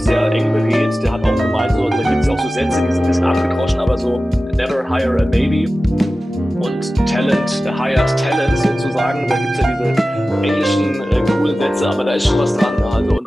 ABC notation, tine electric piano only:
X:1
M:4/4
L:1/16
Q:"Swing 16ths" 1/4=91
K:Fmix
V:1 name="Tine electric piano"
[A,,A,EGc]6 z [A,,A,EGd]3 [A,,A,EGA]2 [D,C^FAd]4 | [F,CGBe]3 [F,CGBde]6- [F,CGBde] z6 | [E,G,B,]6 z4 [E,G,B,]2 z4 | [K:Cmix] [C,CEBd]3 [C,E,CB^cd]6- [=C,E,CB^cd] z4 [G,DFAB=c]2- |
[G,DFABc]3 [G,DFABc]3 [G,DFBca]4 [G,DFABc]4- [G,DFABc] z |]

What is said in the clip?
sehr eng berät, der hat auch gemeint, so, da gibt es ja auch so Sätze, die sind ein bisschen abgedroschen, aber so never hire a maybe und Talent, hired Talent sozusagen. Da gibt es ja diese englischen äh, coolen Sätze, aber da ist schon was dran. Ne? Also und,